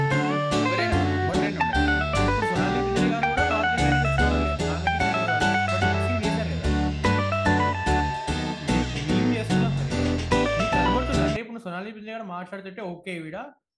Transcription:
Already playing: pedal steel guitar A4
0.10 upright bass D3, steel-string acoustic guitar D3 F#3 A3 C#4 F#4, pedal steel guitar C5, ride
0.25 pedal steel guitar D5
0.50 upright bass A2, steel-string acoustic guitar D3 F#3 A3 C#4 F#4, hi-hat pedal, ride
0.65 pedal steel guitar C5
0.79 pedal steel guitar F4
0.92 upright bass F#2, steel-string acoustic guitar D3 F#3 A3 C#4 F#4, pedal steel guitar F4, ride
1.05 pedal steel guitar F#4
1.33 upright bass E2, steel-string acoustic guitar D3 F#3 A3 C#4 F#4, hi-hat pedal, ride
1.61 pedal steel guitar A5
1.73 upright bass D2, steel-string acoustic guitar D3 F#3 B3 D4 G4, pedal steel guitar G5, ride
1.88 pedal steel guitar F#5
2.01 pedal steel guitar E5
2.13 upright bass G1, steel-string acoustic guitar D3 F#3 B3 D4 G4, pedal steel guitar D5, hi-hat pedal, ride
2.28 pedal steel guitar B4
2.42 pedal steel guitar A4, muted upright bass stroke
2.55 upright bass B1, steel-string acoustic guitar D3 F#3 B3 D4 G4, pedal steel guitar G4, ride
2.96 upright bass D2, steel-string acoustic guitar D3 F#3 B3 D4 G4, hi-hat pedal, ride
3.23 pedal steel guitar G5
3.37 upright bass E2, steel-string acoustic guitar E3 B3 D4 G#4, pedal steel guitar F#5, ride
3.51 pedal steel guitar E5
3.64 pedal steel guitar F#5
3.77 upright bass C#2, steel-string acoustic guitar E3 B3 D4 G#4, pedal steel guitar F#5, hi-hat pedal, ride
3.92 pedal steel guitar F#5
4.05 pedal steel guitar E5, ride
4.18 upright bass D2, steel-string acoustic guitar E3 B3 D4 G#4, pedal steel guitar F#5, ride
4.31 pedal steel guitar E5
4.59 upright bass E2, steel-string acoustic guitar E3 B3 D4 G#4, hi-hat pedal, ride
4.87 pedal steel guitar G5
4.99 upright bass A2, steel-string acoustic guitar E3 G3 C#4 E4 A4, pedal steel guitar F#5, ride
5.14 pedal steel guitar E5
5.28 pedal steel guitar F#5
5.40 upright bass G2, steel-string acoustic guitar E3 G3 C#4 E4 A4, pedal steel guitar F#5, hi-hat pedal, ride
5.54 pedal steel guitar F#5
5.68 pedal steel guitar E5, ride
5.81 upright bass F#2, steel-string acoustic guitar E3 G3 C#4 E4 A4, pedal steel guitar F#5
5.94 pedal steel guitar E5
6.23 upright bass E2, steel-string acoustic guitar E3 G3 C#4 E4 A4, hi-hat pedal, ride
6.50 ride
6.63 upright bass D2, steel-string acoustic guitar D3 F#3 A3 D4 F#4 B4, ride
7.04 upright bass G2, steel-string acoustic guitar D3 F#3 A3 D4 F#4 B4, pedal steel guitar B4, hi-hat pedal, ride
7.18 pedal steel guitar D5
7.32 pedal steel guitar E5, ride
7.45 upright bass F#2, steel-string acoustic guitar D3 F#3 A3 D4 F#4 B4, pedal steel guitar A5, ride
7.60 pedal steel guitar B5
7.75 pedal steel guitar A5
7.86 upright bass D2, steel-string acoustic guitar D3 F#3 A3 D4 F#4 B4, hi-hat pedal, ride
8.14 ride
8.27 upright bass D#2, steel-string acoustic guitar D#3 F#3 B3 D#4 A4, ride
8.67 upright bass B1, steel-string acoustic guitar D#3 F#3 B3 D#4 A4, hi-hat pedal, ride
8.95 snare
9.08 upright bass A1, steel-string acoustic guitar D#3 F#3 B3 D#4 A4, ride
9.49 upright bass F#1, steel-string acoustic guitar D#3 F#3 B3 D#4 A4, hi-hat pedal, ride
9.77 ride
9.90 upright bass E1, steel-string acoustic guitar E3 B3 D4 G4, ride
10.04 snare
10.18 snare
10.31 upright bass A1, steel-string acoustic guitar E3 B3 D4 G4, pedal steel guitar B4, hi-hat pedal, ride
10.46 pedal steel guitar D5
10.59 pedal steel guitar E5, snare, ride
10.72 upright bass B1, steel-string acoustic guitar E3 B3 D4 G4, pedal steel guitar A5, ride
10.86 pedal steel guitar B5
11.00 pedal steel guitar E5
11.12 upright bass D2, steel-string acoustic guitar E3 B3 D4 G4, hi-hat pedal, ride
11.27 snare

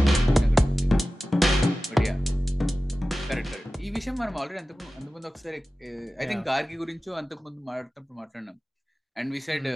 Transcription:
Already playing: sub bass C#2
0.07 snare
0.15 sub bass E1, closed hi-hat
0.28 low conga
0.36 kick, closed hi-hat
0.57 sub bass F#1, kick, closed hi-hat
0.78 closed hi-hat
0.91 high conga, low conga
1.00 closed hi-hat
1.21 closed hi-hat
1.32 high conga
1.42 sub bass G1, snare, closed hi-hat
1.62 closed hi-hat, high conga, low conga
1.84 closed hi-hat
1.97 kick, low conga
2.05 sub bass F#1, closed hi-hat
2.26 closed hi-hat
2.48 closed hi-hat
2.60 high conga, low conga
2.69 closed hi-hat
2.90 closed hi-hat
3.02 high conga
3.11 snare, closed hi-hat
3.32 closed hi-hat, high conga, low conga
3.45 snare
3.53 closed hi-hat
3.66 low conga
3.74 sub bass F#1, kick, closed hi-hat
3.95 sub bass F#1, kick, closed hi-hat
4.17 closed hi-hat
4.29 high conga, low conga
4.38 closed hi-hat
4.59 closed hi-hat
4.72 high conga
4.80 sub bass G1, snare, closed hi-hat
5.00 closed hi-hat, high conga, low conga
5.22 closed hi-hat
5.35 kick, low conga
5.43 sub bass F#1, closed hi-hat
5.64 closed hi-hat
5.86 closed hi-hat
5.98 kick, high conga, low conga
6.07 closed hi-hat
6.28 closed hi-hat
6.40 high conga
6.49 snare, closed hi-hat
6.70 sub bass C#2, closed hi-hat, high conga, low conga
6.83 snare
6.91 sub bass E1, closed hi-hat
7.04 low conga
7.12 kick, closed hi-hat

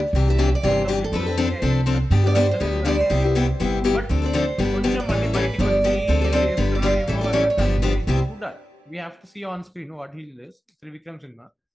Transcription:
0.13 upright bass C2, steel-string acoustic guitar C3 E3 D4 G4
0.28 steel-string acoustic guitar E3 D4 G4 E5
0.38 steel-string acoustic guitar C3 E3 D4 G4
0.55 steel-string acoustic guitar D5
0.63 upright bass G1, steel-string acoustic guitar C3 E3 D4 G4 C5
0.88 steel-string acoustic guitar C3 E3 D4 G4
1.04 steel-string acoustic guitar A4
1.12 upright bass F2, steel-string acoustic guitar F3 C4 D4 A4 B4
1.26 steel-string acoustic guitar C4 D4 A4
1.37 steel-string acoustic guitar F3 C4 D4 A4 C5
1.62 upright bass C2, steel-string acoustic guitar F3 C4 D4 A4
1.73 steel-string acoustic guitar B4
1.86 steel-string acoustic guitar F3 C4 D4 A4
2.11 upright bass G2, steel-string acoustic guitar D3 G3 B3 D4 G4
2.24 steel-string acoustic guitar B3 D4 G4 D5
2.35 steel-string acoustic guitar D3 G3 B3 D4 G4 C5
2.51 steel-string acoustic guitar C5
2.60 upright bass D2, steel-string acoustic guitar D3 G3 B3 D4 G4 B4
2.85 steel-string acoustic guitar D3 G3 B3 D4 G4 D5
3.00 steel-string acoustic guitar C5
3.09 upright bass C2, steel-string acoustic guitar C3 G3 B3 E4 G4
3.24 steel-string acoustic guitar B3 E4 G4
3.35 steel-string acoustic guitar C3 G3 B3 E4 G4
3.60 upright bass G1, steel-string acoustic guitar C3 G3 B3 E4 G4
3.84 steel-string acoustic guitar C3 G3 B3 E4 G4
4.09 upright bass D2, steel-string acoustic guitar D3 F3 C4 D4 A4
4.22 steel-string acoustic guitar C4 D4 A4
4.26 steel-string acoustic guitar D5
4.33 steel-string acoustic guitar D3 F3 C4 D4 A4
4.38 steel-string acoustic guitar C5
4.58 upright bass G1, steel-string acoustic guitar D3 F3 B3 D4 G4 B4
4.84 steel-string acoustic guitar D3 F3 B3 D4 G4
5.00 steel-string acoustic guitar D5
5.09 upright bass A1, steel-string acoustic guitar E3 G3 C#4 E4 A4 C#5
5.23 steel-string acoustic guitar C#4 E4 A4
5.33 steel-string acoustic guitar E3 G3 C#4 E4 A4 B4
5.58 upright bass G1, steel-string acoustic guitar D3 F3 B3 D4 G4 D5
5.84 steel-string acoustic guitar D3 F3 B3 D4 G4 D5
6.08 upright bass D2, steel-string acoustic guitar D3 F3 C4 D4 A4
6.22 steel-string acoustic guitar C4 D4 A4 D5
6.32 steel-string acoustic guitar D3 F3 C4 D4 A4 C5
6.57 upright bass G1, steel-string acoustic guitar D3 F3 B3 D4 G4 B4
6.75 steel-string acoustic guitar D5
6.82 steel-string acoustic guitar D3 F3 B3 D4 G4 F5
7.07 upright bass A1, steel-string acoustic guitar E3 G3 C#4 E4 A4 E5
7.21 steel-string acoustic guitar C#4 E4 A4 D5
7.33 steel-string acoustic guitar E3 G3 C#4 E4 A4
7.50 steel-string acoustic guitar C#5
7.57 upright bass G1, steel-string acoustic guitar D3 F3 B3 D4 G4 B4
7.82 steel-string acoustic guitar D3 F3 B3 D4 G4
8.07 upright bass C2, steel-string acoustic guitar C3 G3 B3 E4 G4 C5

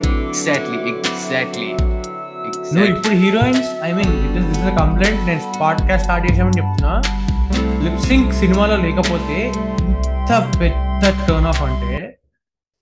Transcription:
Already playing: synth keys F#3 C4 D4 E4 A4 B4, nylon-string guitar D4, analog synth pad F#4 E5 D6
0.03 nylon-string guitar D3, kick, closed hi-hat
0.53 nylon-string guitar F#3, closed hi-hat
1.03 nylon-string guitar F#3 C4 E4, clap, closed hi-hat
1.53 nylon-string guitar C4, analog synth pad E6, closed hi-hat
1.79 kick
2.04 closed hi-hat
2.53 closed hi-hat
3.04 synth keys A5, clap, closed hi-hat
3.53 synth keys E5, clap, closed hi-hat
4.00 808-style bass G1, synth keys G3 B3 D4, analog synth pad G3 F#5 A5 B5, nylon-string guitar G3, kick, closed hi-hat
4.06 synth keys F#4 A4
4.54 nylon-string guitar B3, closed hi-hat
4.79 808-style bass G1, kick
5.03 nylon-string guitar B3 F#4 A4, clap, closed hi-hat
5.53 nylon-string guitar F#4, closed hi-hat
5.78 808-style bass G1, kick
6.04 closed hi-hat
6.29 808-style bass G2, kick
6.53 closed hi-hat
6.78 808-style bass G1, kick
7.03 clap, closed hi-hat
7.28 808-style bass C2, kick
7.50 nylon-string guitar C3, synth keys G3 A3 C4, analog synth pad E5 C6, closed hi-hat
7.55 synth keys E4 A4, clap
8.03 808-style bass C2, nylon-string guitar C3, kick, closed hi-hat
8.53 nylon-string guitar G3, closed hi-hat
9.03 nylon-string guitar G3 A3 E4, clap, closed hi-hat
9.53 nylon-string guitar A3, analog synth pad G5, closed hi-hat
9.78 808-style bass C2, kick
10.04 closed hi-hat
10.29 808-style bass C3
10.53 808-style bass C2, kick, closed hi-hat
11.03 clap, closed hi-hat
11.28 808-style bass C2, kick
11.53 clap, closed hi-hat

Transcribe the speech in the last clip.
ఎగ్జాక్ట్లీ ఎగ్జాక్ట్లీ నువ్వు ఇప్పుడు heroines I mean it is this is complaint నేను పాడ్కాస్ట్ స్టార్ట్ చేసామని చెప్తున్నా. లిప్సింగ్ సినిమాలో లేకపోతే ఇంత పెద్ద టర్న్ ఆఫ్ అంటే